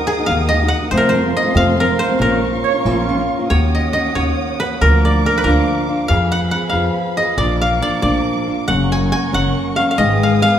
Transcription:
Already playing: nylon-string guitar F#4, violin section A#4 F#5 D#6, koto A#4 C5 D#5
0.00 nylon-string guitar A#3 D#4
0.07 koto G#4
0.18 nylon-string guitar A#3 D#4 F#4
0.26 upright bass D#2, nylon-string guitar D#3 A#3 D#4 F#4, koto F5
0.49 koto D#5
0.53 nylon-string guitar D#3 A#3 D#4 F#4
0.63 nylon-string guitar A#3 D#4 F#4
0.68 koto F#5
0.81 nylon-string guitar A#3 D#4 F#4
0.91 upright bass F2, nylon-string guitar F2 C3 F3 A3 C4 F4, violin section A4 F5 C6, koto C5
0.97 koto A#4
1.09 koto C5
1.15 nylon-string guitar F3 A3 C4 F4
1.24 nylon-string guitar F3 A3 C4 F4
1.37 koto D#5
1.44 nylon-string guitar F3 A3 C4 F4
1.54 nylon-string guitar F2 C3 F3 A3 C4 F4, upright bass F2, koto F5
1.76 nylon-string guitar F3 A3 C4 F4, koto A#4
1.88 nylon-string guitar F3 A3 C4 F4
1.99 koto C5
2.08 nylon-string guitar F3 A3 C4 F4
2.19 upright bass A#1, nylon-string guitar A#2 F3 A#3 C#4 F4, violin section A#4 C#6, koto A#4
2.43 nylon-string guitar F3 A#3 C#4 F4
2.53 nylon-string guitar A#3 C#4 F4
2.64 trumpet C#5
2.74 nylon-string guitar A#3 C#4 F4
2.85 upright bass A#1, nylon-string guitar A#2 F3 A#3 C#4 F4, trumpet F4
3.09 nylon-string guitar F3 A#3 C#4 F4
3.18 nylon-string guitar A#3 C#4 F4
3.39 nylon-string guitar A#3 C#4 F4
3.49 upright bass D#2, nylon-string guitar D#3 A#3 C#4 F#4, koto C#5, violin section C#5 F#5 D#6
3.75 koto D#5
3.93 nylon-string guitar D#3 A#3 C#4 F#4, koto D#5
4.15 upright bass D#2, nylon-string guitar D#3 A#3 C#4 F#4, koto C#5
4.60 nylon-string guitar A#3 C#4 F#4, koto B4
4.81 upright bass D2, nylon-string guitar D3 F3 A#3 D4 F4, violin section A#4 F5 D6, koto A#4
5.05 koto D5
5.24 nylon-string guitar F3 A#3 D4 F4, koto A#4
5.38 koto B4
5.44 upright bass D2, nylon-string guitar D3 F3 A#3 D4 F4, koto A#4
5.88 nylon-string guitar A#3 D4 F4
6.08 upright bass F2, nylon-string guitar F3 B3 F4 G#4, violin section G#4 B5, koto F5
6.32 koto F#5
6.51 nylon-string guitar F3 B3 F4 G#4, koto F#5
6.70 upright bass F2, nylon-string guitar F4 G#4, koto F5
6.74 nylon-string guitar F3 B3
7.17 nylon-string guitar B3 F4 G#4, koto D#5
7.37 upright bass A#1, nylon-string guitar A#2 F3 A#3 D4 F4, violin section A#4 D6, koto D5
7.61 koto F5
7.81 nylon-string guitar F3 A#3 D4 F4, koto D5
8.02 upright bass A#1, nylon-string guitar A#2 F3 A#3 D4 F4, koto D5
8.47 nylon-string guitar A#3 D4 F4
8.68 upright bass F#1, nylon-string guitar F#2 C#3 F#3 A#3 C#4 F#4, violin section A#4 F#5 C#6, koto F#5
8.92 koto G#5
9.12 nylon-string guitar F#3 A#3 C#4 F#4, koto G#5
9.33 upright bass F#1, nylon-string guitar F#2 C#3 F#3 A#3 C#4 F#4, koto F#5
9.76 nylon-string guitar F#3 A#3 C#4 F#4, koto F5
9.91 koto F5
9.98 upright bass G#1, nylon-string guitar G#2 D#3 G#3 B3 D#4 G#4, violin section B4 G#5 D#6, koto D#5
10.23 koto F5
10.42 nylon-string guitar G#3 B3 D#4 G#4, koto F5

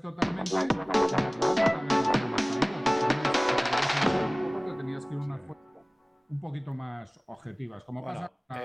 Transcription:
0.22 wobble bass F#1, analog synth pad A3 C#4 F#4, kick, snare, closed hi-hat, riser
0.46 wobble bass F#2, open hi-hat
0.61 closed hi-hat
0.70 kick, closed hi-hat
0.85 wobble bass F#2
0.94 synth stab C#4 F#4 A4, snare, open hi-hat
1.09 closed hi-hat
1.18 synth stab C#4 F#4 A4, kick, snare, closed hi-hat
1.33 wobble bass A1, closed hi-hat
1.42 synth stab C#4 F#4 A4, open hi-hat
1.57 wobble bass F#2, flute E5, snare, closed hi-hat
1.66 kick, closed hi-hat
1.90 synth stab C#4 F#4 A4, flute A5, snare, open hi-hat
2.05 wobble bass F#1, flute A5, closed hi-hat
2.14 kick, snare, closed hi-hat
2.38 snare, open hi-hat
2.53 closed hi-hat
2.62 kick, snare, closed hi-hat
2.86 synth stab C#4 F#4 A4, flute A5, snare, open hi-hat
3.01 flute A5, closed hi-hat
3.10 wobble bass F#1, kick, snare, closed hi-hat
3.25 synth stab C#4 F#4 A4, snare, closed hi-hat
3.34 wobble bass F#1, synth stab C#4 F#4 B4, snare, open hi-hat
3.49 snare, closed hi-hat
3.58 kick, snare, closed hi-hat
3.65 snare
3.73 synth stab C#4 F#4 A4, snare
3.77 snare
3.82 wobble bass E1, snare, open hi-hat
3.89 snare
3.97 wobble bass F#1, snare, closed hi-hat
4.01 snare
4.06 wobble bass F#1, analog synth pad A3 C#4 F#4, synth stab C#4 F#4 A4, kick, snare, impact

